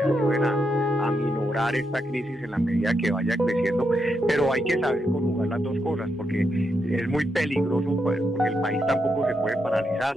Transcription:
<<
  \new Staff \with { instrumentName = "Flugelhorn" } { \time 6/8 \key fis \major \tempo 4. = 48 gis'2~ gis'8 r8 | r2. | r2. | r2. | }
  \new Staff \with { instrumentName = "Reed electric piano" } { \time 6/8 \key fis \major <cis dis' eis' gis' b'>2. | r4 b'8 ais'8 gis'8 fis'16 gis'16~ | gis'16 r2 r8. | a'8 b'8 fis''8 e''8 dis''8 cis''8 | }
  \new Staff \with { instrumentName = "Reed electric piano" } { \clef bass \time 6/8 \key fis \major r2. | <fis, eis ais>8 r2 r8 | <gis, fis b>8 r4 <gis, fis b>8 r4 | <a, fis cis'>2. | }
>>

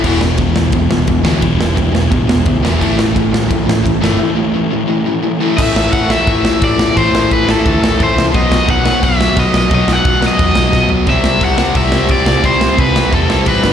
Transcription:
<<
  \new Staff \with { instrumentName = "Overdriven electric guitar" } { \time 4/4 \key a \dorian \tempo 4 = 174 r1 | r1 | r1 | r1 |
e''4 fis''8 e''4. d''4 | c''4 b'8 a'4. c''8. r16 | dis''4 fis''4 e''4 dis''8 dis''8 | dis''8 fis''4 dis''2 r8 |
e''4 fis''4 e''4 d''4 | c''4 b'4 a'4 b'8. r16 | }
  \new Staff \with { instrumentName = "Distorted electric guitar" } { \time 4/4 \key a \dorian <e g b e'>1 | <e g b e'>1 | <a, e a c' e'>1 | <a, e a c' e'>1 |
r1 | r1 | r1 | r1 |
<c g c' e'>2~ <c g c' e'>8 <c g c' e'>8 <c g c' e'>4 | <c g c' e'>2~ <c g c' e'>8 <c g c' e'>8 <c g c' e'>8 <g, d g b d'>8 | }
  \new Staff \with { instrumentName = "Distorted electric guitar" } { \clef bass \time 4/4 \key a \dorian <e, b, e>8 <e, b,>8 <e, b,>8 <e, b,>8 <e, b,>8 <e, b,>8 <e, b,>8 <e, b, e>8 | <e, b,>8 <e, b,>8 <e, b,>8 <e, b,>8 <e, b,>8 <e, b,>8 <e, b,>8 <e, b, e>8 | <a, e a>8 <a, e>8 <a, e>8 <a, e>8 <a, e>8 <a, e>8 <a, e>8 <a, e a>8 | <a, e>8 <a, e>8 <a, e>8 <a, e>8 <a, e>8 <a, e>8 <a, e>8 <a, e a>8 |
<a, e a>4. <a, e a>4. <a, e a>4 | <a, e a>4. <a, e a>4. <a, e a>4 | <b, fis b>4. <b, fis b>4. <b, fis b>4 | <b, fis b>4. <b, fis b>4. <b, fis b>4 |
<c g c'>4. <c g c'>4. <c g c'>4 | <c g c'>4. <c g c'>4. <c g c'>8 <g, d g>8 | }
  \new Staff \with { instrumentName = "Overdriven electric guitar" } { \clef bass \time 4/4 \key a \dorian <e, b, e>8 <e, b,>8 <e, b,>8 <e, b,>8 <e, b,>8 <e, b,>8 <e, b,>8 <e, b, e>8 | <e, b,>8 <e, b,>8 <e, b,>8 <e, b,>8 <e, b,>8 <e, b,>8 <e, b,>8 <e, b, e>8 | <a, e a>8 <a, e>8 <a, e>8 <a, e>8 <a, e>8 <a, e>8 <a, e>8 <a, e a>8 | <a, e>8 <a, e>8 <a, e>8 <a, e>8 <a, e>8 <a, e>8 <a, e>8 <a, e a>8 |
<a, e a>4. <a, e a>2~ <a, e a>8 | <a, e a>4. <a, e a>2~ <a, e a>8 | <b, fis b>4. <b, fis b>2~ <b, fis b>8 | <b, fis b>4. <b, fis b>2~ <b, fis b>8 |
<c g c'>4. <c g c'>2~ <c g c'>8 | <c g c'>4. <c g c'>2 <g, d g>8 | }
  \new Staff \with { instrumentName = "Picked electric bass" } { \clef bass \time 4/4 \key a \dorian e,,4 e,,8 e,,8 e,,8 e,,8 e,,8 d,8 | e,,8 e,,8 e,,4 a,,8 e,,8 d,8 e,,8 | a,,4 a,,8 a,,8 a,,8 a,,8 a,,8 g,,8 | r1 |
a,,8 a,,8 a,,4 a,,4 a,,8 a,,8 | a,,8 a,,8 a,,4 d,8 a,,8 a,,8 c,8 | b,,8 b,,8 b,,4 b,,4 b,,8 b,,8 | b,,8 b,,8 b,,4 e,8 b,,8 b,,8 b,,8 |
c,8 c,8 c,4 c,4 c,8 c,8 | c,8 c,8 c,4 e,8 c,8 a,,8 g,,8 | }
  \new DrumStaff \with { instrumentName = "Drums" } \drummode { \time 4/4 <cymc bd>8 sn8 <bd cymr>8 sn8 <bd cymr>8 sn8 <bd cymr>8 sn8 | <bd cymr>8 sn8 <bd cymr>8 sn8 <bd cymr>8 sn8 <bd cymr>8 sn8 | <cymc bd>8 sn8 <bd cymr>8 sn8 <bd cymr>8 sn8 <bd cymr>8 sn8 | r4 r4 r4 r4 |
<cymc bd>8 sn8 <cymc bd>8 sn8 <cymc bd>8 sn8 <cymc bd>8 sn8 | <cymc bd>8 sn8 <cymc bd>8 sn8 <cymc bd>8 sn8 <cymc bd>8 sn8 | <cymc bd>8 sn8 <cymc bd>8 sn8 <cymc bd>8 sn8 <cymc bd>8 sn8 | <cymc bd>8 sn8 <cymc bd>8 sn8 <cymc bd>8 sn8 <bd sn>8 tomfh8 |
<cymc bd>8 sn8 <cymc bd>8 sn8 <cymc bd>8 sn8 <cymc bd>8 sn8 | <cymc bd>8 sn8 <cymc bd>8 sn8 <cymc bd>8 sn8 <cymc bd>8 sn8 | }
>>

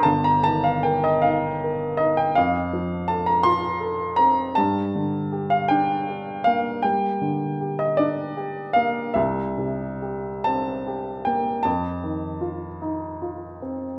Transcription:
\new Staff \with { instrumentName = "Upright piano" } { \time 12/8 \key g \minor \tempo 4. = 52 << { a''16 bes''16 a''16 f''16 g''16 ees''16 f''4 ees''16 g''16 f''4 a''16 bes''16 c'''4 bes''8 | a''4~ a''16 f''16 g''4 f''8 g''4~ g''16 ees''16 d''4 f''8 | e''4. a''4 g''8 a''4. r4. | } \\ { g,,8 ees8 bes'8 ees'8 bes'8 ees'8 f,8 f8 a'8 f'8 a'8 c'8 | g,8 d8 g'8 d'8 g'8 bes8 g8 d8 g'8 d'8 g'8 bes8 | c,8 c8 g'8 c'8 g'8 bes8 f,8 ees8 f'8 ees'8 f'8 c'8 | } >> }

